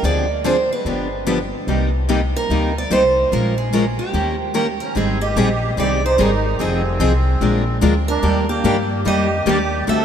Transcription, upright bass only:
0.03 D2
0.85 G1
1.67 C2
2.49 D2
2.90 C2
3.32 A#1
4.13 D#2
4.95 G#1
5.36 A#1
5.77 C2
6.18 G#1
6.59 F1
7.00 C2
7.41 A#1
7.82 D2
8.23 D#2
8.64 G2
9.05 F2
9.46 D#2
9.88 D2

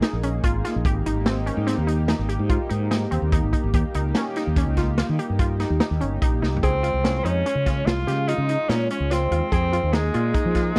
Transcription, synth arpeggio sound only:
0.03 D#4
0.24 C#4
0.44 F4
0.65 F4
0.86 G4
1.06 D#4
1.26 C4
1.46 C#4
1.67 C4
1.87 D#4
2.08 D#4
2.29 G4
2.49 F4
2.70 D#4
2.91 D#4
3.11 C4
3.32 D#4
3.53 D#4
3.74 G4
3.95 D#4
4.16 C#4
4.37 D#4
4.57 C#4
4.77 F4
4.98 F4
5.19 G4
5.39 F4
5.60 D#4
5.80 D#4
6.01 C#4
6.22 D#4
6.42 D#4
6.63 G#4
6.83 F4
7.04 C#4
7.25 D#4
7.46 C#4
7.66 F4
7.87 F4
8.07 G4
8.29 F4
8.50 D#4
8.70 D#4
8.91 C#4
9.11 F4
9.32 F4
9.52 G#4
9.73 F4
9.93 D#4
10.14 F4
10.34 D#4
10.55 F4

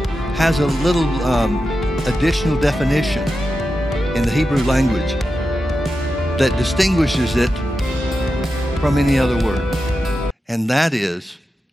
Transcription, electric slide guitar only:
0.09 F4
1.70 A4
2.67 E5
3.11 D5
3.31 D5
3.95 B4
4.91 C5
5.23 D5
7.81 C5
9.10 B4

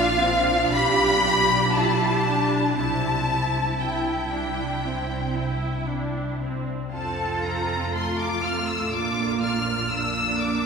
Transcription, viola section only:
Already playing: D4 F4
0.23 C4
0.75 D4 G4
1.26 G4
1.76 E4
2.26 D4
2.77 C4 E4
3.82 E4
4.34 D4
4.86 C4
5.38 E4
5.91 D4
6.43 C4
6.94 C4 F4
7.95 A3
8.93 A#3 F4
9.91 A#3 D4

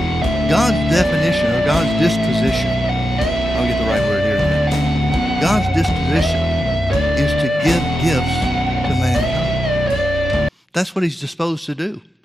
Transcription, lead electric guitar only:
Already playing: F#5
0.22 E5
0.96 D5
1.70 E5
2.89 F#5
3.18 E5
3.91 D5
4.67 F#5
5.85 F#5
6.16 E5
6.91 D5
7.66 F#5
8.85 F#5
9.14 E5
9.71 D5
9.87 D5

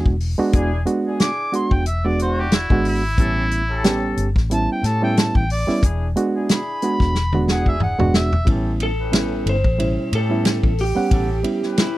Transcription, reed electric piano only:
Already playing: G#3 B3 D4 F#4
0.38 G#3 B3 D4 F#4
0.86 G#3 B3 D4 F#4
1.52 G#3 B3 D4 F#4
2.05 G#3 B3 D4 F#4
2.70 G#3 B3 D4 F#4
3.19 G3 B3 C#4 E4
3.84 G3 B3 C#4 G4
4.50 G3 B3 C#4 E4
5.02 G3 B3 C#4 E4
5.67 G3 B3 C#4 E4
6.16 G#3 B3 D4 F#4
6.82 G#3 B3 D4 F#4
7.34 G#3 B3 D4 F#4
7.99 G#3 B3 D4 F#4
8.45 G3 B3 C#4 E4
9.12 G3 B3 C#4 E4
9.78 B2 G3 C#4 E4
10.29 G3 B3 C#4 E4
10.96 G3 B3 C#4 F#5
11.43 G3 B3 C#4 E4

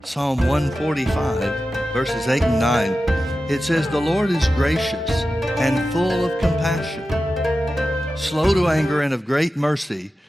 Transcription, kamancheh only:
0.38 F4
0.64 A4
0.73 G4
1.05 A4
1.39 C5
1.73 C5
2.06 A#4
2.12 C5
2.21 A#4
2.40 A4
2.76 A#4
3.09 C5
3.74 G4
4.42 C5
4.75 A4
5.09 A#4
5.42 D5
5.54 D5
5.74 C5
6.44 A4
6.76 G4
7.09 A4
7.43 A#4
7.76 C5
8.07 D5
8.15 C5
8.22 A#4
8.33 C5
8.41 F4
8.75 G4

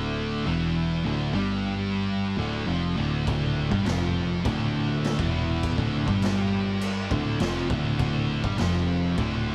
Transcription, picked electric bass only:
Already playing: D1
0.46 E1
1.05 D1
1.34 G1
2.37 D1
2.68 F1
2.98 D1
3.27 D1
3.72 G1
3.85 F1
4.45 D1
5.19 E1
5.78 D1
6.08 G1
7.11 D1
7.41 F1
7.70 D1
8.00 D1
8.44 G1
8.59 F1
9.18 D1

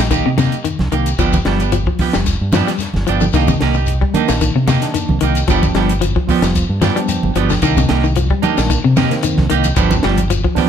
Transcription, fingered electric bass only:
0.00 A#1
0.26 C3
0.80 C2
0.92 C2
1.19 G1
1.45 G1
2.00 muted fingered electric bass stroke
2.15 F1
2.41 G2
2.95 G1
3.09 G1
3.35 C2
3.62 C2
4.16 muted fingered electric bass stroke
4.29 A#1
4.55 C3
5.10 C2
5.22 C2
5.49 G1
5.74 G1
6.29 muted fingered electric bass stroke
6.42 F1
6.69 G2
7.23 G1
7.35 G1
7.63 C2
7.90 C2
8.44 muted fingered electric bass stroke
8.58 A#1
8.85 C3
9.39 C2
9.51 C2
9.77 G1
10.05 G1
10.57 muted fingered electric bass stroke

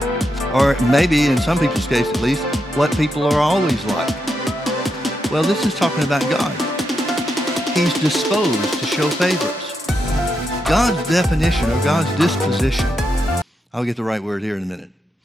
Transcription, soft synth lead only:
0.02 B4
0.40 D5
0.50 D5
0.89 F5
1.37 F5
1.56 C5
1.95 A4
2.06 A4
2.15 A4
2.44 C5
3.22 D5
3.99 E5
4.47 E5
4.66 C5
5.43 D5
5.54 A4
6.21 C5
6.59 D5
6.70 D5
7.08 F5
7.56 F5
7.75 C5
8.14 A4
8.25 A4
8.34 A4
8.64 C5
9.41 D5
10.18 F5
10.66 F5
10.85 B4
11.63 D5
11.73 A4
11.82 A4
12.40 B4
12.79 D5
12.89 D5
13.28 F5

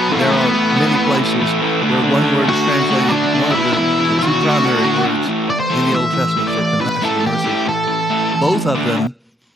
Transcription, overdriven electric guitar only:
0.10 A2 E3 A3
0.31 A2 E3 A3
0.54 A2 E3 A3
0.75 A2 E3 A3
0.97 A2 E3 A3
1.19 A2 E3 A3
1.40 A2 E3 A3
1.62 A2 E3 A3
1.83 D3 A3 D4
2.03 D3 A3 D4
2.24 D3 A3 D4
2.44 D3 A3 D4
2.67 D3 A3 D4
2.90 D3 A3 D4
3.10 D3 A3 D4
3.33 D3 A3 D4
3.54 E2 B2 E3
3.78 E2 B2 E3
4.00 E2 B2 E3
4.20 E2 B2 E3
4.42 D3 A3 D4
4.64 D3 A3 D4
4.84 D3 A3 D4
5.05 D3 A3 D4
5.26 A2 E3 A3
5.49 A2 E3
5.70 A2 E3 A3
5.92 A2 E3
6.13 A2 E3
6.37 A2 E3 A3
6.58 A2 E3
6.80 A2 E3
7.02 A2 E3 A3
7.24 A2 E3
7.44 A2 E3 A3
7.66 A2 E3
7.88 A2 E3
8.10 A2 E3 A3
8.32 A2 E3
8.54 A2 E3
8.75 D3 A3 D4
8.97 D3 A3

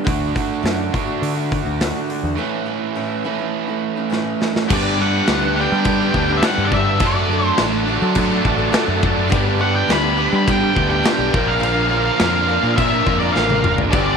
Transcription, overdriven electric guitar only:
0.05 D3 A3 D4 F#4
0.92 D3 A3 D4 F#4
2.36 A2 E3 A3 C#4
2.40 E4
3.25 A2 E3 A3 C#4 E4
4.68 G2 D3 G3 B3 D4 G4
4.99 G2 D3 G3 B3 D4 G4
5.28 G2 D3 G3 B3 D4 G4
5.58 G2 D3 G3 B3 D4 G4
5.85 G2 D3 G3 B3 D4 G4
6.14 G2 D3 G3 B3 D4 G4
6.42 G2 D3 G3 B3 D4 G4
6.71 G2 D3 G3 B3 D4 G4
6.99 F#3 A3 D4 A4
7.29 F#3 A3 D4 A4
7.59 F#3 A3 D4 A4
7.87 F#3 A3 D4 A4
8.15 F#3 A3 D4 A4
8.44 F#3 A3 D4 A4
8.71 F#3 A3 D4 A4
9.03 F#3 A3 D4 A4
9.31 G2 D3 G3 B3 D4 G4
9.60 G2 D3 G3 B3 D4 G4
9.89 G2 D3 G3 B3 D4 G4
10.16 G2 D3 G3 B3 D4 G4
10.46 G2 D3 G3 B3 D4 G4
10.75 G2 D3 G3 B3 D4 G4
11.04 G2 D3 G3 B3 D4 G4
11.33 A#2 D3 F3 A#3 D4 A#4
11.62 A#2 D3 F3 A#3 D4 A#4
11.90 A#2 D3 F3 A#3 D4 A#4
12.18 A#2 D3 F3 A#3 D4 A#4
12.46 A#2 D3 F3 A#3 D4 A#4
12.76 A#2 D3 F3 A#3 D4 A#4
13.06 A#2 D3 F3 A#3 D4 A#4
13.36 A#2 D3 F3 A#3 D4 A#4
13.63 A#2 D3 F3 A#3 D4 A#4
13.93 G2 D3 G3 B3 D4 G4

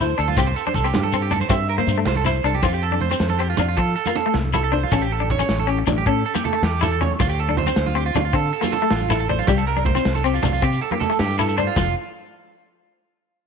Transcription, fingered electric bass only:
Already playing: D2
0.19 D2
0.37 C2
0.75 C2
0.94 G2
1.49 G2
1.87 G2
2.06 C2
2.44 C2
2.63 F2
3.20 F2
3.58 F2
3.77 F3
4.35 C2
4.92 A1
5.49 A1
5.87 A1
6.06 A2
6.62 E2
7.20 D2
7.77 D2
8.15 D2
8.33 D3
8.91 A1
9.48 C2
10.06 C2
10.43 C2
10.62 C3
11.20 G2
11.76 F1

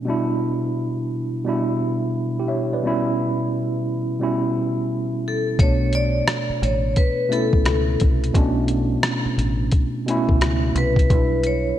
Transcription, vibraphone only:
5.28 A4
5.60 C#5
5.95 D5
6.64 C#5
6.97 B4
7.32 A4
10.78 B4
11.47 C#5

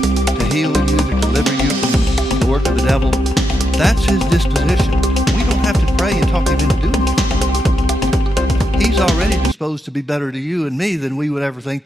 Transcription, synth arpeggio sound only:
0.04 G3
0.17 G4
0.27 C4
0.40 G3
0.51 G4
0.64 C4
0.75 G3
0.88 G4
0.99 C4
1.12 G3
1.23 D#4
1.36 A#3
1.46 C4
1.59 C4
1.70 G3
1.83 C4
1.94 C4
2.07 C4
2.18 G4
2.31 C4
2.42 C4
2.55 G4
2.65 C4
2.78 C4
2.89 G4
3.02 C4
3.13 C4
3.26 G4
3.37 C4
3.50 C4
3.60 G4
3.74 C4
3.84 C4
3.97 G4
4.08 C4
4.21 C4
4.32 G4
4.45 C4
4.56 C4
4.69 G4
4.79 C4
4.93 C4
5.03 G4
5.16 C4
5.27 C4
5.40 G4
5.51 C4
5.64 C4
5.75 G4
5.88 C4
5.99 C4
6.12 G4
6.22 C4
6.35 C4
6.46 G4
6.59 C4
6.70 C4
6.83 G4
6.94 C4
7.07 C4
7.18 G4
7.31 C4
7.42 C4
7.55 G4
7.65 C4
7.78 C4
7.89 G4
8.02 C4
8.13 C4
8.26 G4
8.37 C4
8.50 C4
8.61 G4
8.74 C4
8.97 C4
9.08 C4
9.21 G4
9.32 C4
9.45 C4

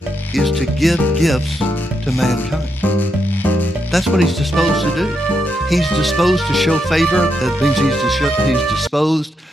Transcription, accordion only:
4.53 D5
4.83 C5
4.99 A#4
5.15 D5
5.46 C5
5.78 D#5
6.08 D5
6.38 A#4
6.70 D5
6.84 C5
7.00 D5
7.30 C5
7.45 A#4
7.61 D5
7.91 C5
8.23 D#5
8.53 D5

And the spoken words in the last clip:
is to give gifts to mankind. That's what he's disposed to do. He's disposed to show favor. That means he's, he's disposed